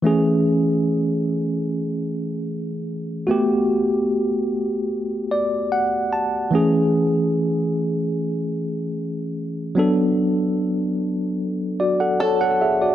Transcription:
<<
  \new Staff \with { instrumentName = "Five-string banjo" } { \time 4/4 \key a \major \tempo 4 = 74 r1 | r1 | r1 | r2. a'4 | }
  \new Staff \with { instrumentName = "Tine electric piano" } { \time 4/4 \key a \major << { r1 | r2 r8 d''8 fis''8 a''8 | r1 | r2 r8 <fis' d''>16 <a' fis''>16 <cis'' a''>16 <a' fis''>16 <gis' e''>16 <fis' d''>16 | } \\ { <e a cis' gis'>1 | <a b fis' g'>1 | <e a cis' gis'>1 | <fis b d' a'>1 | } >> }
>>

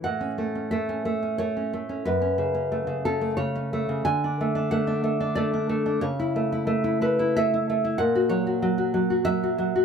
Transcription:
\new Staff \with { instrumentName = "Nylon-string guitar" } { \time 3/4 \key a \major \tempo 4 = 92 << { fis''4 e''4 cis''4 | b'4. a'8 cis''4 | gis''4 fis''4 d''4 | cis''4. b'8 e''4 |
\key fis \phrygian fis''8 cis''4. e''4 | } \\ { a,16 cis'16 a16 cis'16 a16 cis'16 a16 cis'16 a16 cis'16 a16 cis'16 | fis,16 cis'16 cis16 cis'16 a16 cis16 cis'16 a16 cis16 cis'16 a16 cis16 | d16 d'16 a16 d'16 a16 d'16 a16 d'16 a16 d'16 a16 d'16 | cis16 e'16 a16 e'16 a16 e'16 a16 e'16 a16 e'16 a16 e'16 |
ais,16 fis'16 fis16 fis'16 fis16 fis'16 fis16 fis'16 fis16 fis'16 fis16 fis'16 | } >> }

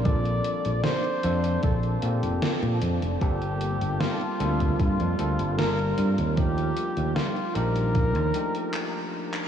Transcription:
<<
  \new Staff \with { instrumentName = "Flugelhorn" } { \time 4/4 \key bes \major \tempo 4 = 76 d''4 c''4 a'8 g'4 r8 | g'4 f'4 f'4 bes'8. r16 | g'4 f'8 bes'2 r8 | }
  \new Staff \with { instrumentName = "Ambient pad" } { \time 4/4 \key bes \major << { <c bes a''>1~ | <c bes a''>1 | g2. r4 | } \\ { d''1 | f'1 | f'2. r4 | } >> }
  \new Staff \with { instrumentName = "Tine electric piano" } { \time 4/4 \key bes \major <f bes c' d' a'>4. <f bes c' d' a'>4 <f bes c' d' a'>8 r4 | <g bes c' f' a'>4. <g bes c' f' a'>4 <g bes c' f' a'>8 r4 | <f a d' ees' g'>4. <f bes d' ees' g'>4 <f a d' ees' g'>8 r4 | }
  \new Staff \with { instrumentName = "Fingered electric bass" } { \clef bass \time 4/4 \key bes \major bes,,8 r16 bes,,16 r8 f,8 bes,,8 bes,16 f,,16 r16 bes,16 f,16 f,,16 | g,,8. g,,16 r8 d,8 g,16 f,16 d,16 g,,8. g,16 ees,16~ | ees,8 r16 ees,16 r8 bes,,8. ees,16 r4. | }
  \new DrumStaff \with { instrumentName = "Drums" } \drummode { \time 4/4 <hh bd>16 hh16 hh16 hh16 <hh sn>16 hh16 hh16 hh16 <hh bd>16 hh16 hh16 hh16 <hh sn>16 hh16 hh16 hh16 | <hh bd>16 hh16 hh16 hh16 <hh sn>16 hh16 hh16 <hh bd>16 <hh bd>16 hh16 hh16 hh16 <hh sn>16 hh16 hh16 hh16 | <hh bd>16 hh16 hh16 hh16 <hh sn>16 hh16 hh16 hh16 <hh bd>16 hh16 hh16 hh16 hc8. hc16 | }
>>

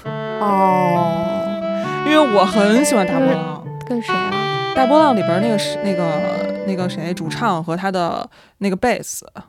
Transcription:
<<
  \new Staff \with { instrumentName = "Tenor saxophone" } { \time 4/4 \key d \mixolydian \tempo 4 = 134 a4 d'4 e'4. e'8 | fis'4. e'8 d'4 b8. r16 | r4 fis'8 g'4 e'4 e'8 | d'8 d'2. r8 |
r1 | }
  \new Staff \with { instrumentName = "Clean electric guitar" } { \clef bass \time 4/4 \key d \mixolydian << { a'8 fis'4. g8 g8 r8 g8 | <a d'>8 d'4. a'16 b'16 b'4. | a'8 a'4. e'8 g4. | a'8 fis'4. b'8 b'8 <g e' g' c''>8 g'8 |
<a d' fis' a'>8 r2. r8 | } \\ { d4 r8 d8 c4 g8 r8 | d4 e8 fis8 g4 fis8 e8 | d4 e8 d8 c4 b,8 c8 | d4 e8 fis8 g4 c4 |
d8 r2. r8 | } >> }
>>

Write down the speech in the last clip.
哦，因为我很喜欢大波浪。跟谁啊？大波浪里边那个是那个那个谁，主唱和他的那个贝斯